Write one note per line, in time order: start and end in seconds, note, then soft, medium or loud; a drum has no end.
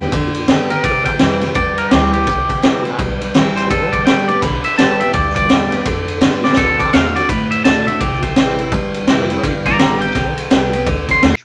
0.00 0.12 E2 loud
0.00 0.11 G2 medium
0.00 0.13 B3 soft
0.00 0.12 G4 medium
0.12 0.47 F2 medium
0.12 0.47 D3 medium
0.12 kick loud
0.12 ride medium
0.34 ride medium
0.48 0.83 G2 loud
0.48 0.70 D3 medium
0.48 0.70 G3 medium
0.48 0.70 B3 medium
0.48 0.69 G4 medium
0.48 snare loud
0.48 ride medium
0.70 0.84 B3 soft
0.70 0.84 G4 medium
0.70 0.84 A#4 loud
0.70 ride medium
0.84 1.53 C3 medium
0.84 1.19 C3 medium
0.84 1.05 D5 loud
0.84 kick loud
0.84 ride medium
1.05 1.54 G5 loud
1.05 kick medium
1.05 ride medium
1.19 1.55 F2 medium
1.19 1.41 E3 medium
1.19 1.41 G3 medium
1.19 1.42 C4 medium
1.19 1.40 E4 medium
1.19 snare loud
1.19 ride medium
1.41 1.56 C4 medium
1.41 1.55 E4 medium
1.41 snare soft
1.41 ride medium
1.55 1.91 E2 medium
1.55 2.24 G2 loud
1.55 1.77 D5 medium
1.55 kick loud
1.55 ride medium
1.78 1.91 A#4 medium
1.78 ride medium
1.91 2.26 D2 loud
1.91 2.13 E3 medium
1.91 2.13 G3 loud
1.91 2.13 C4 loud
1.91 2.12 E4 loud
1.91 2.12 G4 medium
1.91 snare loud
1.91 ride medium
2.13 2.27 C4 soft
2.13 2.27 E4 medium
2.13 2.83 G4 loud
2.13 ride medium
2.27 2.48 C2 medium
2.27 2.96 C3 medium
2.27 kick loud
2.27 ride medium
2.49 kick medium
2.49 ride medium
2.62 2.98 G1 loud
2.62 2.84 E3 medium
2.62 2.85 G3 medium
2.62 2.85 C4 medium
2.62 2.84 E4 medium
2.62 snare loud
2.62 ride medium
2.85 3.00 C4 soft
2.85 2.99 E4 medium
2.85 ride medium
2.99 3.34 B1 medium
2.99 3.68 G2 medium
2.99 kick loud
2.99 ride medium
3.21 ride medium
3.34 3.70 A1 loud
3.34 3.69 E3 loud
3.34 3.70 G3 loud
3.34 3.70 C4 loud
3.34 3.70 E4 loud
3.34 snare loud
3.34 ride medium
3.57 3.70 C5 loud
3.57 ride medium
3.70 4.05 G1 medium
3.70 4.40 G2 medium
3.70 3.92 A4 loud
3.70 kick loud
3.70 ride medium
3.92 4.05 D5 medium
3.92 kick medium
3.92 ride medium
4.06 4.42 A1 loud
4.06 4.28 D3 medium
4.06 4.29 G3 medium
4.06 4.29 B3 medium
4.06 4.29 G4 medium
4.06 4.28 G5 loud
4.06 snare loud
4.06 ride medium
4.28 4.43 B3 medium
4.28 4.42 G4 medium
4.28 4.41 D5 loud
4.28 ride medium
4.41 4.63 B1 loud
4.41 4.77 D3 medium
4.41 4.64 B4 medium
4.41 kick loud
4.41 snare soft
4.41 ride medium
4.64 4.77 E5 loud
4.64 muted upright bass stroke soft
4.64 ride medium
4.78 5.13 G1 loud
4.78 5.00 D3 medium
4.78 5.00 G3 loud
4.78 5.00 B3 loud
4.78 5.00 G4 loud
4.78 5.00 A5 loud
4.78 snare loud
4.78 ride medium
5.00 5.14 B3 medium
5.00 5.14 G4 medium
5.00 5.13 E5 loud
5.00 ride medium
5.13 5.49 D2 medium
5.13 5.83 G2 medium
5.13 5.35 D5 loud
5.13 kick loud
5.13 ride medium
5.36 6.06 D5 loud
5.36 kick medium
5.36 ride medium
5.49 5.85 E2 loud
5.49 5.71 D3 medium
5.49 5.71 G3 medium
5.49 5.71 B3 medium
5.49 5.70 G4 medium
5.49 snare loud
5.49 ride medium
5.71 5.85 B3 medium
5.71 5.85 G4 medium
5.71 snare soft
5.71 ride medium
5.86 6.21 F2 medium
5.86 6.20 D3 loud
5.86 kick loud
5.86 snare soft
5.86 ride medium
6.08 ride medium
6.21 6.56 G2 medium
6.21 6.43 D3 medium
6.21 6.43 G3 loud
6.21 6.43 B3 medium
6.21 6.42 G4 medium
6.21 snare loud
6.21 ride medium
6.43 6.57 B3 soft
6.43 6.56 G4 medium
6.43 6.57 D5 loud
6.43 snare medium
6.53 6.92 D3 medium
6.53 snare medium
6.57 6.92 D2 medium
6.57 6.79 A4 loud
6.57 kick loud
6.57 ride medium
6.80 6.93 D5 medium
6.80 kick medium
6.80 ride medium
6.93 7.28 E2 medium
6.93 7.14 D3 medium
6.93 7.15 A3 medium
6.93 7.15 D4 medium
6.93 7.15 F#4 loud
6.93 7.15 F5 loud
6.93 snare loud
6.93 ride medium
7.16 7.29 D4 medium
7.16 7.29 F#4 medium
7.16 7.29 D5 loud
7.16 snare soft
7.16 ride medium
7.29 7.64 F#2 medium
7.29 7.98 A2 medium
7.29 7.51 B4 loud
7.29 kick loud
7.29 ride medium
7.51 7.64 E5 loud
7.51 ride medium
7.64 8.00 D2 loud
7.64 7.86 D3 medium
7.64 7.86 A3 medium
7.64 7.87 D4 loud
7.64 7.86 F#4 loud
7.64 7.86 A5 loud
7.64 snare loud
7.64 ride loud
7.87 8.01 D4 soft
7.87 8.00 F#4 medium
7.87 8.00 E5 loud
7.87 ride medium
8.00 8.35 C2 medium
8.00 8.70 C3 loud
8.00 8.23 D5 loud
8.00 kick loud
8.00 ride medium
8.23 8.92 C5 loud
8.23 kick medium
8.23 ride medium
8.36 8.71 A1 loud
8.36 8.58 E3 medium
8.36 8.58 G3 medium
8.36 8.58 C4 medium
8.36 8.58 E4 medium
8.36 snare loud
8.36 ride medium
8.59 8.73 C4 medium
8.59 8.72 E4 medium
8.59 ride medium
8.72 9.07 G1 medium
8.72 9.42 G2 loud
8.72 kick loud
8.72 ride medium
8.94 ride medium
9.07 9.43 F1 loud
9.07 9.30 E3 medium
9.07 9.30 G3 medium
9.07 9.30 C4 loud
9.07 9.29 E4 loud
9.07 snare loud
9.07 ride medium
9.30 9.44 C4 soft
9.30 9.43 E4 medium
9.30 ride medium
9.44 9.78 G1 medium
9.44 10.13 G2 medium
9.44 kick loud
9.44 ride medium
9.66 9.78 D5 medium
9.66 9.79 A#5 loud
9.66 kick medium
9.66 snare soft
9.66 ride medium
9.79 10.14 A1 loud
9.79 10.01 D3 medium
9.79 10.01 G3 medium
9.79 10.01 B3 medium
9.79 10.01 G4 loud
9.79 10.00 D5 medium
9.79 10.01 A#5 loud
9.79 snare loud
9.79 ride medium
10.01 10.16 B3 soft
10.01 10.15 G4 medium
10.01 10.36 G5 loud
10.01 ride medium
10.15 10.50 B1 medium
10.15 10.49 D3 medium
10.15 kick loud
10.15 snare soft
10.15 ride medium
10.37 ride medium
10.50 10.86 C2 medium
10.50 10.72 D3 medium
10.50 10.72 G3 medium
10.50 10.73 B3 loud
10.50 10.73 G4 loud
10.50 snare loud
10.50 ride loud
10.73 10.87 B3 medium
10.73 10.86 G4 medium
10.73 ride medium
10.87 11.21 D2 medium
10.87 11.21 D3 medium
10.87 kick loud
10.87 ride medium
11.09 11.22 C6 loud
11.09 kick medium
11.09 snare soft
11.09 ride medium
11.23 11.36 E2 loud
11.23 11.36 D3 medium
11.23 11.36 A3 medium
11.23 11.36 D4 loud
11.23 11.36 F#4 loud
11.23 snare loud
11.23 ride medium